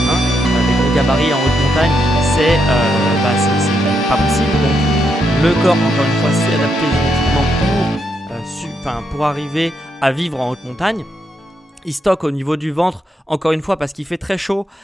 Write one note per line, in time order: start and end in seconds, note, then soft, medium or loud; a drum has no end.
0.00 0.43 B2 medium
0.00 0.43 F#3 medium
0.00 0.11 D4 loud
0.00 0.11 F#4 loud
0.00 0.10 B4 loud
0.00 2.45 B4 medium
0.00 2.46 F#5 medium
0.00 0.47 D6 loud
0.00 5.17 D6 medium
0.10 1.21 B1 medium
0.10 0.28 B3 medium
0.10 0.28 D4 medium
0.10 0.27 F#4 medium
0.10 0.78 B4 medium
0.10 0.25 B4 medium
0.27 0.44 B3 medium
0.27 0.45 D4 medium
0.27 0.44 F#4 medium
0.27 0.45 B4 medium
0.44 0.96 B2 loud
0.44 0.96 F#3 loud
0.44 0.62 B3 loud
0.44 0.62 D4 loud
0.44 0.60 F#4 loud
0.44 0.60 B4 loud
0.44 1.13 B5 loud
0.61 0.78 B3 medium
0.61 0.79 D4 medium
0.61 0.78 F#4 medium
0.61 0.78 B4 medium
0.79 0.97 B3 medium
0.79 0.96 D4 medium
0.79 0.95 F#4 medium
0.79 1.13 B4 medium
0.79 0.94 B4 medium
0.79 muted overdriven electric guitar stroke soft
0.95 1.30 B3 medium
0.95 1.29 D4 medium
0.95 1.29 F#4 medium
0.95 1.28 B4 medium
1.13 1.81 D5 loud
1.13 1.83 B5 loud
1.29 1.45 B3 medium
1.29 1.47 D4 medium
1.29 1.47 F#4 medium
1.29 1.48 B4 medium
1.47 1.74 F#1 loud
1.47 1.80 B3 medium
1.47 1.80 D4 medium
1.47 1.81 F#4 medium
1.47 1.81 B4 medium
1.63 1.81 B3 medium
1.63 1.81 D4 medium
1.63 1.82 F#4 medium
1.63 1.83 B4 medium
1.80 2.36 F#1 medium
1.80 2.32 B2 loud
1.80 2.32 F#3 medium
1.80 1.99 B3 loud
1.80 1.98 D4 loud
1.80 1.97 F#4 loud
1.80 1.96 B4 loud
1.80 2.50 A5 loud
1.98 2.13 B3 medium
1.98 2.14 D4 medium
1.98 2.14 F#4 medium
1.98 2.15 B4 medium
2.14 2.47 B3 medium
2.14 2.47 D4 medium
2.14 2.47 F#4 loud
2.14 2.48 B4 loud
2.14 2.50 D5 medium
2.32 2.49 B3 medium
2.32 2.48 D4 medium
2.32 2.48 F#4 medium
2.32 2.47 B4 loud
2.48 2.76 G1 medium
2.48 3.15 G2 loud
2.48 3.16 D3 loud
2.48 2.80 G3 loud
2.48 5.18 A#3 medium
2.48 2.81 A#3 loud
2.48 2.82 D4 loud
2.48 5.18 G4 medium
2.48 2.82 G4 loud
2.48 3.17 E5 medium
2.48 3.17 A#5 loud
2.82 3.92 G2 medium
2.82 3.00 G3 medium
2.82 2.99 A#3 medium
2.82 2.98 D4 medium
2.82 2.98 G4 medium
2.99 3.16 G3 medium
2.99 3.16 A#3 medium
2.99 3.17 D4 medium
2.99 3.17 G4 medium
3.16 3.68 G2 medium
3.16 3.68 D3 loud
3.16 3.34 G3 loud
3.16 3.34 A#3 loud
3.16 3.33 D4 loud
3.16 3.32 G4 loud
3.16 3.85 G5 loud
3.33 3.50 G3 medium
3.33 3.50 A#3 medium
3.33 3.51 D4 medium
3.33 3.51 G4 medium
3.50 3.70 G3 medium
3.50 3.69 A#3 medium
3.50 3.67 D4 medium
3.50 3.66 G4 medium
3.50 muted overdriven electric guitar stroke soft
3.67 4.02 G3 medium
3.67 4.01 A#3 medium
3.67 4.01 D4 medium
3.67 4.00 G4 medium
3.85 4.53 D5 loud
3.85 4.56 G5 loud
4.01 4.18 G3 medium
4.01 4.18 A#3 medium
4.01 4.19 D4 medium
4.01 4.20 G4 medium
4.19 4.47 D2 medium
4.19 4.52 G3 medium
4.19 4.52 A#3 medium
4.19 4.53 D4 medium
4.19 4.53 G4 medium
4.36 4.53 G3 medium
4.36 4.54 A#3 medium
4.36 4.55 D4 medium
4.36 4.55 G4 medium
4.53 5.08 D2 medium
4.53 5.04 G2 loud
4.53 5.04 D3 loud
4.53 4.71 G3 medium
4.53 4.70 A#3 loud
4.53 4.69 D4 medium
4.53 4.69 G4 loud
4.53 5.21 A4 medium
4.53 5.22 F#5 loud
4.70 4.86 G3 medium
4.70 4.87 A#3 medium
4.70 4.87 D4 medium
4.70 4.88 G4 medium
4.87 5.19 G3 medium
4.87 5.19 A#3 medium
4.87 5.20 D4 medium
4.87 5.20 G4 medium
5.04 5.20 G3 medium
5.04 5.20 A#3 medium
5.04 5.20 D4 medium
5.04 5.19 G4 medium
5.21 5.49 A1 medium
5.21 5.88 A2 loud
5.21 5.89 E3 loud
5.21 5.54 A3 loud
5.21 5.54 C#4 loud
5.21 5.55 E4 loud
5.21 7.92 A4 medium
5.21 5.55 A4 loud
5.21 7.92 E5 medium
5.21 6.89 E5 medium
5.21 7.91 C#6 medium
5.55 6.66 A2 medium
5.55 5.73 A3 medium
5.55 5.73 C#4 medium
5.55 5.72 E4 medium
5.55 5.71 A4 medium
5.55 6.22 B4 medium
5.72 5.89 A3 medium
5.72 5.89 C#4 medium
5.72 5.90 E4 medium
5.72 5.90 A4 medium
5.89 6.40 A2 loud
5.89 6.41 E3 loud
5.89 6.07 A3 medium
5.89 6.07 C#4 loud
5.89 6.06 E4 loud
5.89 6.05 A4 loud
6.06 6.22 A3 medium
6.06 6.22 C#4 medium
6.06 6.22 E4 medium
6.06 6.22 A4 medium
6.23 6.42 A3 medium
6.23 6.42 C#4 medium
6.23 6.40 E4 medium
6.23 6.39 A4 medium
6.23 6.58 B4 medium
6.23 muted overdriven electric guitar stroke soft
6.40 6.75 A3 medium
6.40 6.74 C#4 medium
6.40 6.73 E4 medium
6.40 6.72 A4 medium
6.59 7.26 C#5 loud
6.73 6.90 A3 medium
6.73 6.91 C#4 medium
6.73 6.91 E4 medium
6.73 6.92 A4 medium
6.91 7.20 E1 medium
6.91 7.26 A3 medium
6.91 7.26 C#4 medium
6.91 7.27 E4 medium
6.91 7.27 A4 medium
6.91 7.56 F#5 medium
7.09 7.27 A3 medium
7.09 7.27 C#4 medium
7.09 7.28 E4 medium
7.09 7.28 A4 medium
7.26 7.54 E1 medium
7.26 7.77 A2 loud
7.26 7.78 E3 loud
7.26 7.43 A3 loud
7.26 7.43 C#4 medium
7.26 7.42 E4 loud
7.26 7.42 A4 loud
7.43 7.59 A3 medium
7.43 7.60 C#4 medium
7.43 7.61 E4 medium
7.43 7.62 A4 medium
7.61 7.76 B1 medium
7.61 7.92 A3 medium
7.61 7.93 C#4 medium
7.61 7.93 E4 medium
7.61 7.94 A4 medium
7.61 7.95 C#5 medium
7.61 7.93 G5 loud
7.77 7.93 A1 medium
7.77 7.94 A3 medium
7.77 7.94 C#4 medium
7.77 7.93 E4 medium
7.77 7.92 A4 medium
7.94 9.66 G2 soft
7.94 10.67 D4 medium
7.94 10.67 A#4 medium
7.94 10.67 G5 medium
7.94 8.27 A5 medium
8.29 10.01 D3 soft
8.29 8.66 A#5 medium
8.63 10.34 G3 soft
8.63 9.01 D6 medium
8.98 10.69 A#3 soft
8.98 9.31 C#6 medium
9.32 10.00 D4 soft
9.32 9.96 D6 medium
9.67 10.70 G4 soft
10.01 10.70 D4 soft
10.35 10.69 G3 soft
10.35 10.70 D6 medium
10.69 12.42 A2 soft
10.69 13.42 C#4 medium
10.69 13.43 A4 medium
10.69 13.43 F#5 medium
10.69 12.76 C#6 medium
11.04 12.76 E3 soft
11.39 13.09 A3 soft
11.73 13.45 C#4 soft
12.08 12.75 E4 soft
12.41 13.45 A4 soft
12.76 13.45 E4 soft
13.11 13.45 A3 soft